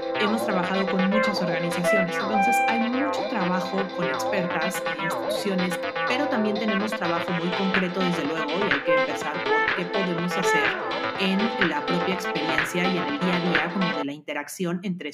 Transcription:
Already playing: A2 E3 C4 C5
0.02 tambourine
0.14 C3, tambourine
0.26 A2, tambourine
0.39 B2, tambourine
0.51 C3, tambourine
0.63 G2
0.74 A3, tambourine
0.87 E3, tambourine
0.99 E3, tambourine
1.11 G3 C5
1.23 A2, tambourine
1.36 A3, tambourine
1.47 C3, tambourine
1.60 tambourine
1.71 A2, tambourine
1.84 E3 E5, tambourine
1.96 G2, tambourine
2.08 E3, tambourine
2.20 A2, tambourine
2.33 G5, tambourine
2.44 C3, tambourine
2.68 G2, tambourine
2.81 A3, tambourine
2.93 G2, tambourine
3.17 A3, tambourine
3.30 tambourine
3.40 A2, tambourine
3.53 tambourine
3.65 tambourine
3.78 E3, tambourine
3.89 tambourine
4.02 C3, tambourine
4.14 A2, tambourine
4.26 B2, tambourine
4.37 C3, tambourine
4.50 G2
4.61 A3, tambourine
4.74 E3, tambourine
4.85 E3, tambourine
4.99 G3
5.10 A2, tambourine
5.22 A3, tambourine
5.35 C3, tambourine
5.46 tambourine
5.58 A2, tambourine
5.71 E3, tambourine
5.83 G2, tambourine
5.95 E3, tambourine
6.07 A2, tambourine
6.20 tambourine
6.31 C3, tambourine
6.45 tambourine
6.55 E3, tambourine
6.68 A3, tambourine
6.80 A2, tambourine
6.92 A3, tambourine
7.04 A2, tambourine
7.16 A2, tambourine
7.28 A2 E3 C4 A4, kick, crash, ride, tambourine
7.41 closed hi-hat, tambourine
7.52 C3, open hi-hat, ride, tambourine
7.65 closed hi-hat, tambourine
7.76 kick, clap, ride, tambourine
7.89 closed hi-hat, tambourine
8.00 C4, open hi-hat, ride, tambourine
8.13 G2, closed hi-hat, tambourine
8.24 G2, kick, ride, tambourine
8.37 A3, closed hi-hat
8.48 open hi-hat, ride, tambourine
8.61 C3, closed hi-hat, tambourine
8.73 kick, clap, ride, tambourine
8.86 C5, closed hi-hat
8.97 C4, open hi-hat, ride, tambourine
9.09 G2, closed hi-hat, tambourine
9.21 A3, kick, ride, tambourine
9.34 A2, closed hi-hat, tambourine
9.46 C3 A4, open hi-hat, ride, tambourine
9.58 A1, closed hi-hat, tambourine
9.69 A3, kick, clap, ride, tambourine
9.82 closed hi-hat, tambourine
9.93 A3, open hi-hat, ride, tambourine
10.06 closed hi-hat, tambourine
10.18 A3, kick, ride, tambourine
10.31 E3, closed hi-hat
10.42 C3 A4, open hi-hat, ride, tambourine
10.55 A2, closed hi-hat, tambourine
10.66 A3, kick, clap, ride, tambourine
10.79 A2, closed hi-hat
10.91 A3, open hi-hat, ride, tambourine
11.03 A2, closed hi-hat, tambourine
11.15 A2, kick, ride, tambourine
11.27 closed hi-hat, tambourine
11.39 C3, open hi-hat, ride, tambourine
11.52 closed hi-hat, tambourine
11.63 kick, clap, ride
11.76 closed hi-hat, tambourine
11.88 C4, open hi-hat, ride, tambourine
12.00 G2, closed hi-hat, tambourine
12.12 G2, kick, ride, tambourine
12.24 A3, closed hi-hat
12.35 open hi-hat, ride, tambourine
12.49 C3, closed hi-hat, tambourine
12.60 kick, clap, ride, tambourine
12.73 closed hi-hat
12.84 C4, open hi-hat, ride, tambourine
12.97 G2, closed hi-hat, tambourine
13.08 A3, kick, ride, tambourine
13.21 A2, closed hi-hat, tambourine
13.33 C3, open hi-hat, ride, tambourine
13.45 A1, closed hi-hat, tambourine
13.56 A3, kick, clap, ride, tambourine
13.70 closed hi-hat, tambourine
13.81 A3, open hi-hat, ride, tambourine
13.93 closed hi-hat, tambourine

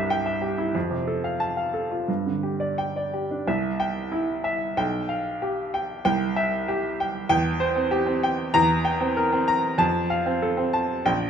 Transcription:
Already playing: C2 G2 G4 E5
0.10 G5
0.26 E5
0.41 G4
0.58 E4
0.75 F2
0.91 C3
1.07 A4
1.24 F5
1.40 A5
1.57 F5
1.74 A4
1.91 F4
2.08 G2
2.26 D3
2.43 G4
2.60 D5
2.78 G5
2.96 D5
3.14 G4
3.31 D4
3.48 C2 E5
3.80 G5
4.12 E4
4.44 E5
4.77 B1 G5
5.09 F5
5.42 G4
5.74 G5
6.05 C2 G5
6.36 E5
6.68 G4
7.00 G5
7.29 E2 G5
7.60 C5
7.76 C4
7.91 G4
8.06 C4
8.23 G5
8.54 E2 A#5
8.85 G5
9.01 C4
9.17 A#4
9.32 C4
9.48 A#5
9.78 F2 A5
10.10 F5
10.26 C4
10.42 A4
10.57 C4
10.73 A5
11.06 A#1 G5

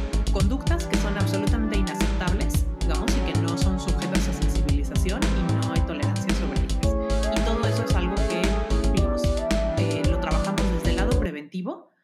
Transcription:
Already playing: G#3 A3 C#4
0.13 A1, closed hi-hat
0.27 A1, closed hi-hat
0.40 A1 E3 G3 D4, kick, closed hi-hat
0.67 A1, kick, closed hi-hat
0.80 closed hi-hat
0.93 A1, snare, closed hi-hat
1.20 A2, closed hi-hat
1.34 closed hi-hat
1.47 A1, kick, closed hi-hat
1.74 A1, closed hi-hat
1.87 closed hi-hat
2.01 A1, snare, closed hi-hat
2.28 A1, kick, closed hi-hat
2.41 A1, closed hi-hat
2.54 A1 D3 F#3 C#4, kick, closed hi-hat
2.81 A1, closed hi-hat
2.95 closed hi-hat
3.08 A1, snare, closed hi-hat
3.35 A2, closed hi-hat
3.48 closed hi-hat
3.61 A1, kick, closed hi-hat
3.88 A1, closed hi-hat
4.02 snare, closed hi-hat
4.15 A1, snare, closed hi-hat
4.42 A1, closed hi-hat
4.55 A1, closed hi-hat
4.69 A1 E3 G3 C4, kick, closed hi-hat
4.95 A1, kick, closed hi-hat
5.09 closed hi-hat
5.22 A1, snare, closed hi-hat
5.49 A2, closed hi-hat
5.62 closed hi-hat
5.76 A1, kick, closed hi-hat
6.03 A2, closed hi-hat
6.16 closed hi-hat
6.29 A1, snare, closed hi-hat
6.56 A1, kick, closed hi-hat
6.70 A1, closed hi-hat
6.83 A1 A3 C#4 E4 G#4 C#5, kick, closed hi-hat
7.10 A1, open hi-hat
7.23 E5, closed hi-hat
7.36 A1, snare, closed hi-hat
7.63 A2 A3 E4 G#4 B4 C#5, open hi-hat
7.77 closed hi-hat
7.90 A1 C#5, kick, closed hi-hat
8.17 A1 E5, open hi-hat
8.30 snare, closed hi-hat
8.44 A1, snare, closed hi-hat
8.70 A1 A3 E4 G#4 C#5, open hi-hat
8.84 A1, closed hi-hat
8.97 A1 E3 G3 B3 D4 E4 G4 D5, kick, closed hi-hat
9.24 A1, kick, open hi-hat
9.37 E5, closed hi-hat
9.51 A1, snare, closed hi-hat
9.77 A2 B3 E4 G4 B4 D5, open hi-hat
9.91 closed hi-hat
10.04 A1 C#5, kick, closed hi-hat
10.31 A1 D5, open hi-hat
10.44 closed hi-hat
10.58 A1 B4, snare, closed hi-hat
10.85 A1 B3 E4 G4 D5, kick, open hi-hat
10.98 A1, closed hi-hat
11.11 A1 D3 F#3 A3 D4 F#4 C#5, kick, closed hi-hat

